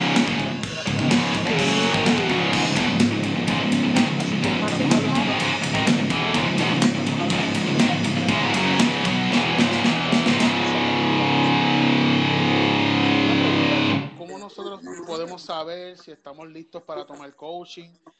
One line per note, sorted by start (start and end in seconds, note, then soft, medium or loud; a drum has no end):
0.00 0.25 C#1 medium
0.00 0.27 C#2 medium
0.00 0.27 G#2 loud
0.00 0.28 C#3 medium
0.16 snare loud
0.16 crash medium
0.28 0.38 F#1 medium
0.28 0.39 F#2 medium
0.28 0.39 C#3 loud
0.28 kick loud
0.39 0.50 C#1 medium
0.39 0.52 C#2 medium
0.39 0.52 G#2 medium
0.39 kick medium
0.39 crash medium
0.63 kick loud
0.63 crash medium
0.87 0.98 C#1 medium
0.87 0.99 C#2 medium
0.87 0.99 G#2 medium
0.87 kick medium
0.87 crash medium
0.99 1.09 C#1 medium
0.99 1.11 C#2 medium
0.99 1.11 G#2 medium
0.99 kick medium
1.10 1.32 C#1 medium
1.10 1.35 C#2 medium
1.10 1.35 G#2 loud
1.10 1.35 C#3 loud
1.10 snare loud
1.10 crash medium
1.35 1.46 C#1 medium
1.35 1.47 C#2 medium
1.35 1.48 G#2 medium
1.35 kick medium
1.35 crash medium
1.47 1.58 E1 loud
1.47 1.58 E2 loud
1.47 1.59 B2 medium
1.47 kick medium
1.59 1.92 F#1 loud
1.59 1.94 F#2 medium
1.59 1.94 C#3 loud
1.59 1.95 F#3 loud
1.59 kick medium
1.59 crash medium
1.83 crash medium
1.94 2.05 G#1 medium
1.94 2.05 G#2 medium
1.94 2.06 D#3 medium
1.94 kick loud
2.06 2.17 C#1 loud
2.06 2.18 C#2 loud
2.06 2.18 G#2 medium
2.06 snare loud
2.06 crash medium
2.18 2.29 E1 medium
2.18 2.29 E2 loud
2.18 2.30 B2 medium
2.18 kick loud
2.29 2.52 C#1 loud
2.29 2.53 C#2 medium
2.29 2.54 G#2 medium
2.29 2.54 C#3 loud
2.29 kick medium
2.29 crash medium
2.53 2.65 C#1 medium
2.53 2.66 C#2 medium
2.53 2.66 G#2 loud
2.53 kick loud
2.53 crash loud
2.66 2.76 C#1 medium
2.66 2.78 C#2 medium
2.66 2.78 G#2 medium
2.76 2.88 E1 loud
2.76 2.89 E2 medium
2.76 2.89 B2 loud
2.76 kick loud
2.76 ride medium
2.89 3.12 C#1 medium
2.89 3.09 C#2 medium
2.89 3.09 G#2 medium
3.00 snare loud
3.00 ride loud
3.13 3.24 C#1 medium
3.13 3.25 C#2 medium
3.13 3.24 G#2 medium
3.23 3.35 C#1 medium
3.23 3.37 C#2 medium
3.23 3.37 G#2 medium
3.23 ride medium
3.36 3.47 C#1 medium
3.36 3.49 C#2 medium
3.36 3.49 G#2 medium
3.48 3.60 C#1 loud
3.48 3.61 C#2 loud
3.48 3.60 G#2 loud
3.48 kick loud
3.48 ride loud
3.60 3.71 C#1 medium
3.60 3.71 C#2 medium
3.60 3.72 G#2 medium
3.71 3.83 C#1 medium
3.71 3.83 C#2 medium
3.71 3.83 G#2 medium
3.71 ride medium
3.83 3.95 C#1 medium
3.83 3.96 C#2 medium
3.83 3.95 G#2 medium
3.95 4.06 G#1 loud
3.95 4.08 G#2 loud
3.95 4.08 D#3 loud
3.95 snare loud
3.95 ride loud
4.07 4.19 C#1 medium
4.07 4.19 C#2 medium
4.07 4.19 G#2 medium
4.19 4.31 C#1 medium
4.19 4.32 C#2 medium
4.19 4.32 G#2 medium
4.19 ride medium
4.32 4.43 C#1 medium
4.32 4.43 C#2 medium
4.32 4.44 G#2 medium
4.44 4.55 C#1 medium
4.44 4.55 C#2 medium
4.44 4.56 G#2 loud
4.44 kick loud
4.44 ride loud
4.55 4.67 C#1 medium
4.55 4.68 C#2 medium
4.55 4.68 G#2 medium
4.68 4.79 C#1 medium
4.68 4.80 C#2 medium
4.68 4.80 G#2 medium
4.68 ride medium
4.80 4.91 C#1 medium
4.80 4.91 C#2 medium
4.80 4.92 G#2 medium
4.91 5.04 C#1 medium
4.91 5.03 C#2 medium
4.91 5.04 G#2 medium
4.91 snare loud
4.91 ride loud
5.04 5.15 C#1 medium
5.04 5.15 C#2 medium
5.04 5.16 G#2 medium
5.15 5.26 F#1 loud
5.15 5.27 F#2 medium
5.15 5.27 C#3 medium
5.15 kick loud
5.15 ride medium
5.27 5.38 G#1 loud
5.27 5.39 G#2 medium
5.27 5.39 D#3 loud
5.39 5.50 C#1 loud
5.39 5.49 C#2 medium
5.39 5.51 G#2 loud
5.39 ride loud
5.51 muted distorted electric guitar stroke medium
5.51 muted picked electric bass stroke soft
5.63 5.74 C#1 medium
5.63 5.74 C#2 medium
5.63 5.73 G#2 medium
5.63 ride medium
5.74 5.86 G#1 medium
5.74 5.86 G#2 loud
5.74 5.86 D#3 loud
5.74 kick loud
5.87 5.98 C#1 medium
5.87 5.97 C#2 medium
5.87 5.98 G#2 medium
5.87 snare loud
5.87 ride loud
5.98 6.09 C#1 medium
5.98 6.09 C#2 medium
5.98 6.10 G#2 medium
6.10 6.32 E1 loud
6.10 6.33 E2 medium
6.10 6.34 B2 loud
6.10 6.34 E3 loud
6.10 kick loud
6.10 ride medium
6.34 6.46 C#1 medium
6.34 6.44 C#2 loud
6.34 6.45 G#2 loud
6.34 kick loud
6.34 ride loud
6.45 6.58 C#1 medium
6.45 6.56 C#2 medium
6.45 6.58 G#2 medium
6.57 6.70 E1 medium
6.57 6.69 E2 loud
6.57 6.69 B2 loud
6.57 ride medium
6.71 6.93 C#1 medium
6.71 6.90 C#2 medium
6.71 6.90 G#2 medium
6.82 snare loud
6.82 ride loud
6.94 7.06 C#1 medium
6.94 7.05 C#2 medium
6.94 7.05 G#2 medium
7.06 7.17 C#1 medium
7.06 7.17 C#2 medium
7.06 7.17 G#2 medium
7.06 ride medium
7.18 7.29 C#1 medium
7.18 7.29 C#2 medium
7.18 7.29 G#2 medium
7.30 7.42 C#1 loud
7.30 7.41 C#2 medium
7.30 7.41 G#2 loud
7.30 kick loud
7.30 ride loud
7.42 7.54 C#1 medium
7.42 7.53 C#2 medium
7.42 7.54 G#2 medium
7.55 7.66 C#1 medium
7.55 7.65 C#2 medium
7.55 7.65 G#2 medium
7.55 ride medium
7.66 7.78 C#1 medium
7.66 7.78 C#2 medium
7.66 7.77 G#2 medium
7.78 7.90 G#1 loud
7.78 7.90 G#2 medium
7.78 7.91 D#3 loud
7.78 snare loud
7.78 ride loud
7.90 8.02 C#1 medium
7.90 8.02 C#2 medium
7.90 8.03 G#2 medium
8.03 8.15 C#1 medium
8.03 8.14 C#2 medium
8.03 8.15 G#2 medium
8.03 ride medium
8.15 8.27 C#1 medium
8.15 8.28 C#2 medium
8.15 8.28 G#2 medium
8.28 8.40 C#2 loud
8.28 8.40 C#3 medium
8.28 8.41 G#3 loud
8.28 kick loud
8.28 ride medium
8.41 8.53 C#1 medium
8.41 8.53 C#2 medium
8.41 8.53 G#2 loud
8.54 8.77 F#1 loud
8.54 8.79 F#2 medium
8.54 8.79 C#3 loud
8.54 8.80 F#3 loud
8.54 ride medium
8.78 9.03 C#1 loud
8.78 9.04 C#2 loud
8.78 9.05 G#2 loud
8.78 9.05 C#3 loud
8.78 snare loud
8.78 ride loud
9.05 9.29 B1 medium
9.05 9.30 B2 medium
9.05 9.31 F#3 loud
9.05 9.31 B3 medium
9.05 kick loud
9.05 ride medium
9.29 9.55 E1 loud
9.29 9.56 E2 medium
9.29 9.57 B2 loud
9.29 9.57 E3 loud
9.29 snare medium
9.56 9.82 C#1 loud
9.56 9.83 C#2 medium
9.56 9.84 G#2 loud
9.56 9.84 C#3 loud
9.56 snare medium
9.71 snare medium
9.83 10.23 E1 medium
9.83 10.25 E2 medium
9.83 10.25 B2 medium
9.83 10.25 E3 loud
9.83 snare medium
10.12 snare loud
10.26 10.39 C#1 loud
10.26 10.36 C#2 medium
10.26 10.39 G#2 loud
10.26 snare loud
10.37 13.64 C#1 loud
10.37 13.87 C#2 medium
10.37 13.90 G#2 loud
10.37 13.91 C#3 loud
10.37 snare loud
10.37 ride bell medium